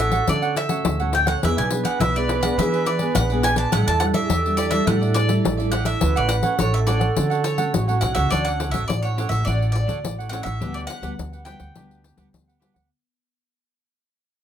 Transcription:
Already playing: A1 A2 F#4 A4
0.00 D4 A4 C#5 E5 F#5
0.12 A3 C#4 F#4 A4 C#5 F#5, pandeiro
0.28 D3 A3 C#4 D4 F#4 A4 C#5 D5 F#5, pandeiro
0.42 A4 C#5 F#5, pandeiro
0.56 E5, muted cavaquinho stroke, pandeiro
0.69 A3 C#4 F#4 A4 C#5 F#5, pandeiro
0.85 D2 A2, pandeiro
1.00 A3 C#4 F#4 A4 C#5 F#5, pandeiro
1.12 D4 A4 C#5 F#5 G5, pandeiro
1.26 A4 C#5 F#5, pandeiro
1.37 C#5
1.42 E2 E3 B3 D4 E4 G#4 B4 D5 E5, pandeiro
1.57 B1 G#4 B4 D5 G#5, pandeiro
1.70 B3 D4 G#4, muted cavaquinho stroke, pandeiro
1.83 G#4 B4 D5 F#5, pandeiro
1.99 B1 B2 E4 G#4 B4 D5 E5, pandeiro
2.16 B3 D4 G#4 D5, pandeiro
2.27 E4 G#4 B4 D5, pandeiro
2.41 B3 D4 G#4 B4 D5 F#5, pandeiro
2.58 E3 B3 D4 E4 G#4 B4 D5 E5, pandeiro
2.72 G#4 B4 D5, pandeiro
2.85 D5, muted cavaquinho stroke, pandeiro
2.99 B3 D4 G#4 B4 D5, pandeiro
3.15 A#1 F#5, pandeiro
3.30 B3 D4 G#4 B4 D5, pandeiro
3.43 E4 G#4 B4 D5 G#5, pandeiro
3.56 G#4 B4 D5 A5, pandeiro
3.71 A1 A2 G3 D4 E4 G4 A4 D5 E5 F#5, pandeiro
3.87 E2 A4 D5 E5 A5, pandeiro
4.00 G3 D4 E4 F#5, muted cavaquinho stroke, pandeiro
4.13 A4 D5 E5, pandeiro
4.24 G#4
4.29 E2 E3 G4 A4 D5 E5, pandeiro
4.46 G3 D4 E4, pandeiro
4.57 G4 A4 D5 E5, pandeiro
4.70 G3 D4 E4 A4 D5 E5, pandeiro
4.86 A2 G3 D4 E4 G4 A4 D5 E5 F#5, pandeiro
5.01 A4 D5 E5, pandeiro
5.14 D5, muted cavaquinho stroke, pandeiro
5.28 G3 D4 E4 A4 D5 E5, pandeiro
5.45 A1 E3, pandeiro
5.57 G3 D4 E4 A4 D5 E5, pandeiro
5.72 G4 A4 D5 E5 F#5, pandeiro
5.85 A4 D5 E5, pandeiro
6.01 D2 D3 A3 C#4 D4 F#4 A4 B4 C#5 F#5, pandeiro
6.16 A1 A4 C#5 D5 F#5, pandeiro
6.29 F#5, muted cavaquinho stroke, pandeiro
6.43 A3 C#4 F#4 A4 C#5 F#5, pandeiro
6.58 A1 A2 D4 A4 C#5 F#5, pandeiro
6.74 E5, pandeiro
6.86 A3 C#4 D4 F#4 A4 C#5 D5 F#5, pandeiro
6.99 A4 C#5 F#5, pandeiro
7.15 D3 A3 C#4 D4 F#4 A4 C#5 F#5, pandeiro
7.30 A4 C#5 F#5, pandeiro
7.44 C#5, muted cavaquinho stroke, pandeiro
7.58 A3 C#4 F#4 A4 C#5 F#5, pandeiro
7.74 A1 A2 F#4, pandeiro
7.88 A3 C#4 F#4 A4 C#5 F#5, pandeiro
8.01 B1 D4 A4 C#5 F#5, pandeiro
8.15 C#2 A3 C#4 F#4 A4 C#5 E5 F#5, pandeiro
8.30 D2 D3 D4 A4 C#5 D5 F#5, pandeiro
8.45 F#5, pandeiro
8.60 D4 A4 C#5 F#5, pandeiro
8.71 A1 A3 C#4 D4 F#4 A4 C#5 E5 F#5, pandeiro
8.88 A1 A2 D5, pandeiro
9.03 A4 C#5 F#5, pandeiro
9.16 A3 C#4 D4 F#4 A4 C#5 F#5, pandeiro
9.29 A1 A4 C#5 E5 F#5, pandeiro
9.45 A1 D3 A3 C#4 D4 F#4 A4 C#5 D5 F#5, pandeiro
9.62 pandeiro
9.72 D5, pandeiro
9.87 D2 A3 D4 F#4 A4 C#5 F#5, pandeiro
10.04 A1 A2, pandeiro
10.18 A4 C#5 F#5, pandeiro
10.29 A3 C#4 D4 F#4 A4 C#5 F#5, pandeiro
10.43 A1 A4 C#5 E5 F#5, pandeiro
10.60 D2 D3 G3 B3 D4 F#4 G4 B4 F#5, pandeiro
10.74 D5, pandeiro
10.87 D4 G4 B4 F#5, pandeiro
11.02 D2 G3 B3 D4 F#4 G4 B4 F#5, pandeiro
11.18 D2 D3, pandeiro
11.33 G4 B4 F#5, pandeiro
11.45 G3 B3 D4 F#4 G4 B4 F#5 G5, pandeiro
11.59 D2 G4 B4 F#5, pandeiro
11.75 D2 D3 G3 B3 D4 F#4 G4 B4, pandeiro
11.91 pandeiro
12.04 pandeiro
12.17 D2 G3 B3 D4 G4 B4 F#5, pandeiro
12.33 D2 D3, pandeiro
12.48 G4 B4 F#5, pandeiro
12.60 G3 B3 D4 F#4 G4 B4 F#5, pandeiro
12.74 D2 G4 B4 F#5, pandeiro

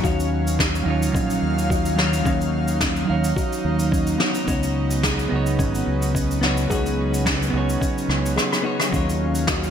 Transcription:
Already playing: C#4
0.00 D#2 D#3 F#3 D#4 F#4 F5, kick
0.04 C#5 F5, cabasa
0.20 cabasa
0.47 cabasa
0.59 C#4, kick, snare, cabasa
0.75 cabasa
0.83 D#2 F#3 D#4
0.88 F4 C#5
1.03 cabasa
1.15 A#1 C#4, kick, cabasa
1.30 cabasa
1.42 D#2
1.59 cabasa
1.70 F#4, kick, cabasa
1.85 cabasa
1.96 F#3 D#4 F4 C#5, snare
2.13 cabasa
2.22 D#2 F#3 D#4, kick
2.26 C#4 C#5 F5, cabasa
2.41 cabasa
2.68 cabasa
2.81 C#4, kick, snare, cabasa
2.96 cabasa
3.05 F#3 D#4
3.10 D#2 C#5 F5
3.24 cabasa
3.36 F#4, kick, cabasa
3.53 cabasa
3.65 D#2
3.79 cabasa
3.92 C#4, kick, cabasa
4.07 cabasa
4.18 C#3 B3 D#4 F#4 C#5, snare
4.35 cabasa
4.44 C#2 B3 C#4 D#4, kick, cabasa
4.49 F#4 C#5
4.63 cabasa
4.91 cabasa
5.03 G#4, kick, snare, cabasa
5.19 cabasa
5.28 C#2 B3 D#4
5.33 F#4 C#5
5.46 cabasa
5.59 G#1 C#4, kick, cabasa
5.75 cabasa
5.87 C#2
6.02 cabasa
6.15 C#4, kick, cabasa
6.31 cabasa
6.41 B3 C#4 D#4 F#4 C#5, snare
6.57 cabasa
6.67 C#2 B3 D#4 G#4, kick, cabasa
6.72 F#4 C#5
6.86 cabasa
7.14 cabasa
7.26 C#4, kick, snare, cabasa
7.42 cabasa
7.50 C#2 B3 D#4
7.55 F#4 C#5
7.69 cabasa
7.81 C#4, kick, cabasa
7.98 cabasa
8.09 C#2, cross-stick
8.26 cabasa
8.36 G#4, cross-stick, cabasa
8.52 cross-stick, cabasa
8.62 B3 D#4 F#4 C#5
8.80 cross-stick, cabasa
8.89 D#2 D#3 F#3 C#4 D#4 F5, kick
8.94 F4 C#5, cabasa
9.09 cabasa
9.35 cabasa
9.47 F#4, kick, snare, cabasa
9.64 cabasa

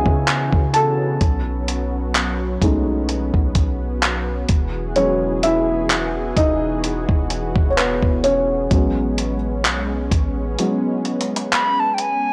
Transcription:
Already playing: C#3 E3 F#3 B3 C#4 D#4 E4 F#4 G#4 D#5 E5 G#5
0.06 C#3, kick
0.27 clap, closed hi-hat
0.53 C#3, kick
0.74 A4 A5, closed hi-hat
1.21 B1 F#3, kick, closed hi-hat
1.68 closed hi-hat
2.15 clap, closed hi-hat
2.62 B1 G#3 A3 C#4 D#4, kick, closed hi-hat
3.09 closed hi-hat
3.34 B1, kick
3.55 kick, closed hi-hat
4.02 clap, closed hi-hat
4.49 E1 E3 F#4 G#4, kick, closed hi-hat
4.96 F#3 G#3 C#4 F#4 C#5, closed hi-hat
5.43 E4 E5, closed hi-hat
5.90 clap, closed hi-hat
6.37 E1 D#4 D#5, kick, closed hi-hat
6.84 closed hi-hat
7.09 E1, kick
7.30 closed hi-hat
7.56 E1, kick
7.70 C#5
7.77 B3 B4, clap, closed hi-hat
8.03 E1, kick
8.24 C#4 C#5, closed hi-hat
8.71 A1 F#3 G#3 B3 C#4, kick, closed hi-hat
9.18 closed hi-hat
9.65 B1, clap, closed hi-hat
10.11 A1, kick, closed hi-hat
10.59 F#3 G#3 B3 C#4, closed hi-hat
11.05 closed hi-hat
11.21 closed hi-hat
11.36 closed hi-hat
11.52 B5, clap, closed hi-hat
11.80 A5
11.94 G5
11.98 G#5, closed hi-hat

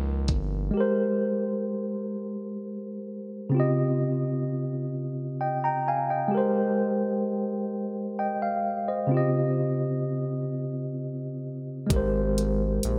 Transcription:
Already playing: C#2 A#4
0.28 G1, kick, closed hi-hat
0.71 G#3 G4
0.77 A#4 C5
3.50 C#3 C4
3.55 F4 G4
3.60 D#5
5.41 D#5 G5
5.64 G5 A#5
5.88 F5 G#5
6.10 D#5 G5
6.28 G#3 G4
6.35 A#4 C5
8.19 D#5 G5
8.42 F5
8.88 C5 D#5
9.07 C#3 C4
9.11 F4 G4
9.17 D#5
11.87 G#3 G4, kick
11.91 G#1 A#4, closed hi-hat
11.96 C5
12.38 closed hi-hat
12.83 A#1, closed hi-hat

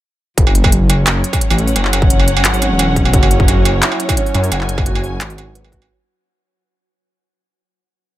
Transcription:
0.37 F#1 F#3, kick, closed hi-hat
0.47 struck metal
0.55 closed hi-hat
0.64 kick, struck metal
0.70 C#4, closed hi-hat
0.88 C#5, closed hi-hat, struck metal
1.07 F#1, clap, closed hi-hat, struck metal
1.24 closed hi-hat
1.33 kick, open hi-hat, struck metal
1.41 closed hi-hat
1.46 F#5
1.50 A1, open hi-hat, struck metal
1.58 closed hi-hat
1.67 open hi-hat
1.76 F#1, closed hi-hat, struck metal
1.85 clap
1.93 closed hi-hat, struck metal
2.02 kick
2.10 closed hi-hat
2.20 struck metal
2.28 closed hi-hat
2.37 struck metal
2.45 G#1, clap, closed hi-hat
2.54 open hi-hat
2.62 closed hi-hat, struck metal
2.71 E1
2.79 closed hi-hat, struck metal
2.96 kick, closed hi-hat
3.05 struck metal
3.14 F#1 F#4, kick, closed hi-hat
3.23 struck metal
3.31 closed hi-hat
3.40 kick
3.48 F#4, closed hi-hat, struck metal
3.65 closed hi-hat, struck metal
3.83 E4, clap, closed hi-hat
3.92 struck metal
4.00 closed hi-hat
4.09 kick, open hi-hat, struck metal
4.17 C#4 G#5, closed hi-hat
4.26 open hi-hat
4.34 F#2, closed hi-hat, struck metal
4.44 open hi-hat
4.52 F#1 F#5, closed hi-hat, struck metal
4.61 clap
4.69 closed hi-hat
4.78 kick, struck metal
4.86 F#4, closed hi-hat
4.95 struck metal
5.04 open hi-hat
5.21 G#1, clap, closed hi-hat, struck metal
5.30 open hi-hat
5.38 F#4, closed hi-hat, struck metal
5.55 B4, closed hi-hat
5.64 struck metal
5.72 F#4, kick, closed hi-hat
5.82 struck metal

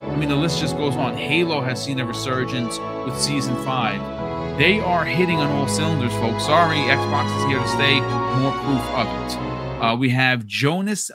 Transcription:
Already playing: A4
0.06 D2 D3 F#3 D4 F#4 A4 D5
0.24 F#3 C#4 F#4 A4 D5
0.43 E1 E2 E3 F#3 B3 F#4 G#4 C#5
0.61 F#3 C#4 F#4 G#4 C#5
0.80 A1 A2 E3 B3 E4 A4 C#5
0.99 E3 C#4 A4 C#5
1.18 E3 A3 E4 A4 C#5 D5
1.37 E3 A4 C#5
1.56 E3 B4 C#5
1.75 E3 A4 C#5
1.94 A1 A2 E3 C#4 E4 A4 C#6
2.13 E3 A3 C#4 F#5
2.32 C#4 E4 E5
2.51 A3 C#4 C#5 D5
2.70 C#4 E4 C#5 E5
2.88 A3 C#4 C#5
3.07 C#2 C#3 E3 C#4 E4 F#4 A4
3.25 A3 C#4
3.44 C#4 E4 E5
3.63 A3 C#4 C#5
3.82 C#4 E4 B4 E5
4.00 A3 C#4 C#5
4.18 E1 E2 E3 G#3 B3 E4 G#4 B4 B5
4.37 B3 G#4 C#5
4.56 G#3 E4 G#4 B4
4.74 B3 G#4 A4 E5
4.92 G#3 E4 G#4 B5
5.10 B3 G#4 E5
5.28 G#1 G#2 E3 G#3 B3 E4 F#4 B4
5.47 G#3 B3 G#4
5.65 G#3 E4 G#4 B4
5.84 B3 G#4 B4
6.02 G#3 E4 G#4 B4 E5
6.22 B3 G#4 B4
6.40 G#2 F3 G#3 B3 F4 G#4 B4 G#5 C#6
6.59 G#3 C#4 G#4
6.77 B3 F4
6.96 C#4 G#4 C#5
7.15 B3 D#4 F4 F5 B5
7.33 C#4 G#4 C#5
7.52 A#1 A#2 F#3 A#3 C#4 F#4 A#4 A#5
7.70 A#3 C#4 A#4
7.89 A#3 F#4
8.08 C#4 A#4 C#5 G#5
8.25 A#3 F#4 F#5
8.44 C#4 A#4 C#5
8.62 B1 B2 G#3 B3 D#4 G#4 F5 B5
8.81 B3 D#4 B4
9.00 G#3 B3 D#4 G#4 D#5 B5
9.19 D#4 B4 C#5 D#5
9.37 C2 C3 F#3 C4 D#4 F#4 A4 C5 C6
9.58 D#4 F#4 A4
9.76 C#2 C#3 F#3 G#3 C#4 F#4 G#4 A#4 C#6

